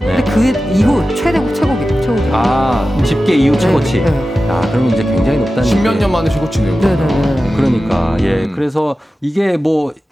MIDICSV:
0, 0, Header, 1, 7, 480
1, 0, Start_track
1, 0, Tempo, 546448
1, 716, Time_signature, 4, 2, 24, 8
1, 7424, End_track
2, 0, Start_track
2, 0, Title_t, "Analog synth pad"
2, 0, Program_c, 0, 89
2, 0, Note_on_c, 0, 55, 81
2, 0, Note_on_c, 0, 78, 72
2, 0, Note_on_c, 0, 83, 86
2, 2600, Note_off_c, 0, 83, 0
2, 2601, Note_off_c, 0, 55, 0
2, 2611, Note_on_c, 0, 85, 92
2, 2617, Note_on_c, 0, 57, 81
2, 6429, Note_off_c, 0, 85, 0
2, 6432, Note_off_c, 0, 57, 0
2, 6442, Note_off_c, 0, 78, 0
2, 7424, End_track
3, 0, Start_track
3, 0, Title_t, "Electric slide guitar"
3, 0, Program_c, 1, 29
3, 8, Note_on_c, 1, 73, 102
3, 478, Note_off_c, 1, 73, 0
3, 481, Note_on_c, 1, 74, 105
3, 726, Note_off_c, 1, 74, 0
3, 727, Note_on_c, 1, 71, 100
3, 791, Note_off_c, 1, 71, 0
3, 958, Note_on_c, 1, 69, 102
3, 1438, Note_off_c, 1, 69, 0
3, 1441, Note_on_c, 1, 67, 80
3, 2363, Note_off_c, 1, 67, 0
3, 2669, Note_on_c, 1, 68, 86
3, 3146, Note_off_c, 1, 68, 0
3, 3147, Note_on_c, 1, 71, 100
3, 3207, Note_off_c, 1, 71, 0
3, 3383, Note_on_c, 1, 71, 97
3, 4320, Note_off_c, 1, 71, 0
3, 4324, Note_on_c, 1, 73, 99
3, 5965, Note_off_c, 1, 73, 0
3, 7424, End_track
4, 0, Start_track
4, 0, Title_t, "Tine electric piano"
4, 0, Program_c, 2, 4
4, 0, Control_c, 2, 64, 127
4, 0, Note_on_c, 2, 55, 66
4, 0, Note_on_c, 2, 59, 60
4, 0, Note_on_c, 2, 62, 57
4, 0, Note_on_c, 2, 66, 61
4, 0, Note_on_c, 2, 71, 77
4, 669, Note_off_c, 2, 55, 0
4, 675, Note_off_c, 2, 59, 0
4, 680, Note_off_c, 2, 62, 0
4, 686, Note_off_c, 2, 66, 0
4, 691, Note_off_c, 2, 71, 0
4, 691, Note_on_c, 2, 55, 69
4, 698, Note_on_c, 2, 59, 62
4, 712, Note_on_c, 2, 62, 65
4, 724, Note_on_c, 2, 78, 62
4, 734, Note_on_c, 2, 71, 73
4, 1879, Note_off_c, 2, 55, 0
4, 1883, Note_off_c, 2, 59, 0
4, 1890, Note_off_c, 2, 62, 0
4, 1894, Note_on_c, 2, 55, 55
4, 1896, Note_off_c, 2, 78, 0
4, 1901, Note_off_c, 2, 71, 0
4, 1901, Note_on_c, 2, 59, 51
4, 1905, Note_on_c, 2, 62, 49
4, 1911, Note_on_c, 2, 78, 50
4, 1919, Note_on_c, 2, 73, 57
4, 2605, Note_on_c, 2, 57, 70
4, 2617, Note_on_c, 2, 61, 62
4, 2625, Note_off_c, 2, 55, 0
4, 2628, Note_off_c, 2, 59, 0
4, 2630, Note_off_c, 2, 62, 0
4, 2631, Note_on_c, 2, 64, 65
4, 2633, Note_off_c, 2, 78, 0
4, 2637, Note_off_c, 2, 73, 0
4, 2639, Note_on_c, 2, 66, 65
4, 2645, Control_c, 2, 64, 0
4, 2652, Note_on_c, 2, 73, 76
4, 2815, Control_c, 2, 64, 127
4, 4505, Note_off_c, 2, 57, 0
4, 4510, Note_off_c, 2, 61, 0
4, 4518, Note_off_c, 2, 64, 0
4, 4522, Note_off_c, 2, 66, 0
4, 4528, Note_off_c, 2, 73, 0
4, 4528, Note_on_c, 2, 57, 68
4, 4540, Note_on_c, 2, 61, 62
4, 4552, Note_on_c, 2, 64, 65
4, 4558, Note_on_c, 2, 66, 63
4, 4575, Note_on_c, 2, 76, 77
4, 6428, Note_off_c, 2, 57, 0
4, 6434, Note_off_c, 2, 61, 0
4, 6440, Note_off_c, 2, 64, 0
4, 6443, Note_off_c, 2, 66, 0
4, 6452, Note_off_c, 2, 76, 0
4, 6458, Note_on_c, 2, 56, 63
4, 6475, Note_on_c, 2, 63, 63
4, 6488, Control_c, 2, 64, 0
4, 6490, Note_on_c, 2, 64, 62
4, 6500, Note_on_c, 2, 71, 77
4, 6662, Control_c, 2, 64, 127
4, 7424, Note_off_c, 2, 56, 0
4, 7424, Note_off_c, 2, 63, 0
4, 7424, Note_off_c, 2, 64, 0
4, 7424, Note_off_c, 2, 71, 0
4, 7424, End_track
5, 0, Start_track
5, 0, Title_t, "Clean electric guitar"
5, 0, Program_c, 3, 27
5, 0, Note_on_c, 3, 43, 90
5, 0, Note_on_c, 3, 59, 62
5, 0, Note_on_c, 3, 62, 74
5, 216, Note_off_c, 3, 62, 0
5, 227, Note_on_c, 3, 62, 74
5, 455, Note_off_c, 3, 59, 0
5, 465, Note_on_c, 3, 59, 60
5, 698, Note_off_c, 3, 43, 0
5, 708, Note_on_c, 3, 43, 88
5, 936, Note_off_c, 3, 59, 0
5, 946, Note_on_c, 3, 59, 67
5, 1187, Note_off_c, 3, 62, 0
5, 1197, Note_on_c, 3, 62, 75
5, 1425, Note_off_c, 3, 59, 0
5, 1435, Note_on_c, 3, 59, 62
5, 1659, Note_off_c, 3, 62, 0
5, 1669, Note_on_c, 3, 62, 77
5, 1899, Note_off_c, 3, 59, 0
5, 1910, Note_on_c, 3, 59, 68
5, 2139, Note_off_c, 3, 62, 0
5, 2149, Note_on_c, 3, 62, 72
5, 2370, Note_off_c, 3, 59, 0
5, 2381, Note_on_c, 3, 59, 63
5, 2624, Note_off_c, 3, 43, 0
5, 2628, Note_on_c, 3, 45, 87
5, 2676, Note_off_c, 3, 59, 0
5, 2680, Note_off_c, 3, 62, 0
5, 2872, Note_on_c, 3, 61, 68
5, 3122, Note_on_c, 3, 64, 76
5, 3342, Note_off_c, 3, 61, 0
5, 3353, Note_on_c, 3, 61, 62
5, 3585, Note_off_c, 3, 64, 0
5, 3588, Note_on_c, 3, 64, 75
5, 3813, Note_off_c, 3, 61, 0
5, 3824, Note_on_c, 3, 61, 67
5, 4065, Note_off_c, 3, 64, 0
5, 4068, Note_on_c, 3, 64, 73
5, 4296, Note_off_c, 3, 61, 0
5, 4306, Note_on_c, 3, 61, 63
5, 4540, Note_off_c, 3, 45, 0
5, 4551, Note_on_c, 3, 45, 92
5, 4774, Note_off_c, 3, 61, 0
5, 4784, Note_on_c, 3, 61, 67
5, 5025, Note_off_c, 3, 64, 0
5, 5029, Note_on_c, 3, 64, 74
5, 5270, Note_off_c, 3, 61, 0
5, 5280, Note_on_c, 3, 61, 62
5, 5519, Note_off_c, 3, 64, 0
5, 5522, Note_on_c, 3, 64, 76
5, 5744, Note_off_c, 3, 61, 0
5, 5754, Note_on_c, 3, 61, 65
5, 5994, Note_off_c, 3, 64, 0
5, 5998, Note_on_c, 3, 64, 68
5, 6222, Note_off_c, 3, 61, 0
5, 6233, Note_on_c, 3, 61, 64
5, 6461, Note_on_c, 3, 52, 73
5, 6475, Note_off_c, 3, 45, 0
5, 6523, Note_off_c, 3, 61, 0
5, 6701, Note_on_c, 3, 56, 54
5, 6942, Note_off_c, 3, 64, 0
5, 6945, Note_on_c, 3, 63, 62
5, 7199, Note_on_c, 3, 59, 52
5, 7424, Note_off_c, 3, 52, 0
5, 7424, Note_off_c, 3, 56, 0
5, 7424, Note_off_c, 3, 59, 0
5, 7424, Note_off_c, 3, 63, 0
5, 7424, End_track
6, 0, Start_track
6, 0, Title_t, "Upright bass"
6, 0, Program_c, 4, 32
6, 0, Note_on_c, 4, 31, 103
6, 379, Note_off_c, 4, 31, 0
6, 475, Note_on_c, 4, 30, 85
6, 667, Note_off_c, 4, 30, 0
6, 711, Note_on_c, 4, 31, 108
6, 905, Note_off_c, 4, 31, 0
6, 1074, Note_on_c, 4, 31, 105
6, 1267, Note_off_c, 4, 31, 0
6, 1433, Note_on_c, 4, 31, 103
6, 1626, Note_off_c, 4, 31, 0
6, 1665, Note_on_c, 4, 35, 102
6, 1861, Note_off_c, 4, 35, 0
6, 1916, Note_on_c, 4, 38, 95
6, 2108, Note_off_c, 4, 38, 0
6, 2143, Note_on_c, 4, 31, 98
6, 2340, Note_off_c, 4, 31, 0
6, 2393, Note_on_c, 4, 31, 87
6, 2586, Note_off_c, 4, 31, 0
6, 2629, Note_on_c, 4, 33, 114
6, 2824, Note_off_c, 4, 33, 0
6, 2993, Note_on_c, 4, 33, 103
6, 3347, Note_off_c, 4, 33, 0
6, 3347, Note_on_c, 4, 35, 95
6, 3638, Note_off_c, 4, 35, 0
6, 3827, Note_on_c, 4, 33, 93
6, 4214, Note_off_c, 4, 33, 0
6, 4314, Note_on_c, 4, 32, 94
6, 4507, Note_off_c, 4, 32, 0
6, 4549, Note_on_c, 4, 33, 105
6, 4743, Note_off_c, 4, 33, 0
6, 4914, Note_on_c, 4, 33, 103
6, 5106, Note_off_c, 4, 33, 0
6, 5274, Note_on_c, 4, 33, 98
6, 5563, Note_off_c, 4, 33, 0
6, 5757, Note_on_c, 4, 33, 98
6, 5949, Note_off_c, 4, 33, 0
6, 5994, Note_on_c, 4, 37, 93
6, 6187, Note_off_c, 4, 37, 0
6, 6248, Note_on_c, 4, 30, 93
6, 6436, Note_off_c, 4, 30, 0
6, 6474, Note_on_c, 4, 28, 84
6, 6764, Note_off_c, 4, 28, 0
6, 6840, Note_on_c, 4, 30, 77
6, 6935, Note_off_c, 4, 30, 0
6, 6959, Note_on_c, 4, 28, 86
6, 7151, Note_off_c, 4, 28, 0
6, 7198, Note_on_c, 4, 35, 79
6, 7424, Note_off_c, 4, 35, 0
6, 7424, End_track
7, 0, Start_track
7, 0, Title_t, "Drums"
7, 115, Note_on_c, 9, 38, 38
7, 203, Note_off_c, 9, 38, 0
7, 227, Note_on_c, 9, 51, 73
7, 235, Note_on_c, 9, 38, 124
7, 315, Note_off_c, 9, 51, 0
7, 323, Note_off_c, 9, 38, 0
7, 475, Note_on_c, 9, 51, 62
7, 563, Note_off_c, 9, 51, 0
7, 712, Note_on_c, 9, 36, 121
7, 716, Note_on_c, 9, 51, 90
7, 800, Note_off_c, 9, 36, 0
7, 803, Note_off_c, 9, 51, 0
7, 967, Note_on_c, 9, 51, 68
7, 1055, Note_off_c, 9, 51, 0
7, 1194, Note_on_c, 9, 38, 109
7, 1201, Note_on_c, 9, 51, 72
7, 1282, Note_off_c, 9, 38, 0
7, 1289, Note_off_c, 9, 51, 0
7, 1433, Note_on_c, 9, 36, 88
7, 1434, Note_on_c, 9, 51, 66
7, 1521, Note_off_c, 9, 36, 0
7, 1521, Note_off_c, 9, 51, 0
7, 1658, Note_on_c, 9, 51, 75
7, 1669, Note_on_c, 9, 36, 97
7, 1746, Note_off_c, 9, 51, 0
7, 1756, Note_off_c, 9, 36, 0
7, 1910, Note_on_c, 9, 51, 65
7, 1997, Note_off_c, 9, 51, 0
7, 2028, Note_on_c, 9, 38, 38
7, 2116, Note_off_c, 9, 38, 0
7, 2142, Note_on_c, 9, 51, 76
7, 2150, Note_on_c, 9, 38, 121
7, 2230, Note_off_c, 9, 51, 0
7, 2238, Note_off_c, 9, 38, 0
7, 2392, Note_on_c, 9, 51, 63
7, 2479, Note_off_c, 9, 51, 0
7, 2627, Note_on_c, 9, 36, 120
7, 2628, Note_on_c, 9, 51, 86
7, 2715, Note_off_c, 9, 36, 0
7, 2716, Note_off_c, 9, 51, 0
7, 2880, Note_on_c, 9, 51, 63
7, 2968, Note_off_c, 9, 51, 0
7, 3106, Note_on_c, 9, 38, 116
7, 3113, Note_on_c, 9, 51, 70
7, 3194, Note_off_c, 9, 38, 0
7, 3201, Note_off_c, 9, 51, 0
7, 3351, Note_on_c, 9, 51, 63
7, 3439, Note_off_c, 9, 51, 0
7, 3575, Note_on_c, 9, 51, 73
7, 3585, Note_on_c, 9, 36, 104
7, 3663, Note_off_c, 9, 51, 0
7, 3673, Note_off_c, 9, 36, 0
7, 3829, Note_on_c, 9, 36, 85
7, 3830, Note_on_c, 9, 51, 63
7, 3917, Note_off_c, 9, 36, 0
7, 3918, Note_off_c, 9, 51, 0
7, 3957, Note_on_c, 9, 38, 38
7, 4045, Note_off_c, 9, 38, 0
7, 4062, Note_on_c, 9, 51, 76
7, 4070, Note_on_c, 9, 38, 117
7, 4150, Note_off_c, 9, 51, 0
7, 4158, Note_off_c, 9, 38, 0
7, 4302, Note_on_c, 9, 51, 64
7, 4390, Note_off_c, 9, 51, 0
7, 4546, Note_on_c, 9, 36, 114
7, 4547, Note_on_c, 9, 51, 88
7, 4634, Note_off_c, 9, 36, 0
7, 4635, Note_off_c, 9, 51, 0
7, 4801, Note_on_c, 9, 51, 63
7, 4889, Note_off_c, 9, 51, 0
7, 5020, Note_on_c, 9, 38, 120
7, 5027, Note_on_c, 9, 51, 71
7, 5108, Note_off_c, 9, 38, 0
7, 5115, Note_off_c, 9, 51, 0
7, 5270, Note_on_c, 9, 51, 59
7, 5272, Note_on_c, 9, 36, 95
7, 5358, Note_off_c, 9, 51, 0
7, 5359, Note_off_c, 9, 36, 0
7, 5501, Note_on_c, 9, 51, 73
7, 5510, Note_on_c, 9, 36, 96
7, 5589, Note_off_c, 9, 51, 0
7, 5598, Note_off_c, 9, 36, 0
7, 5754, Note_on_c, 9, 51, 64
7, 5755, Note_on_c, 9, 36, 86
7, 5842, Note_off_c, 9, 51, 0
7, 5843, Note_off_c, 9, 36, 0
7, 5877, Note_on_c, 9, 38, 38
7, 5965, Note_off_c, 9, 38, 0
7, 5992, Note_on_c, 9, 51, 76
7, 6002, Note_on_c, 9, 38, 62
7, 6080, Note_off_c, 9, 51, 0
7, 6090, Note_off_c, 9, 38, 0
7, 6229, Note_on_c, 9, 51, 61
7, 6237, Note_on_c, 9, 38, 96
7, 6317, Note_off_c, 9, 51, 0
7, 6325, Note_off_c, 9, 38, 0
7, 6355, Note_on_c, 9, 38, 102
7, 6443, Note_off_c, 9, 38, 0
7, 6475, Note_on_c, 9, 36, 102
7, 6476, Note_on_c, 9, 49, 77
7, 6477, Note_on_c, 9, 42, 84
7, 6563, Note_off_c, 9, 36, 0
7, 6563, Note_off_c, 9, 49, 0
7, 6565, Note_off_c, 9, 42, 0
7, 6723, Note_on_c, 9, 42, 63
7, 6811, Note_off_c, 9, 42, 0
7, 6949, Note_on_c, 9, 38, 102
7, 6956, Note_on_c, 9, 42, 74
7, 7037, Note_off_c, 9, 38, 0
7, 7044, Note_off_c, 9, 42, 0
7, 7192, Note_on_c, 9, 42, 66
7, 7196, Note_on_c, 9, 36, 83
7, 7280, Note_off_c, 9, 42, 0
7, 7284, Note_off_c, 9, 36, 0
7, 7424, End_track
0, 0, End_of_file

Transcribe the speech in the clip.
네. 예. 근데 그 이후 최대 최고 기록, 최고 기록. 아 집계 이후 최고치. 네, 네. 아 그러면 이제 굉장히 높다는 십몇 얘기예요. 년 만에 최고치네요. 네, 그러면. 네, 네. 음. 그러니까 예 그래서 이게 뭐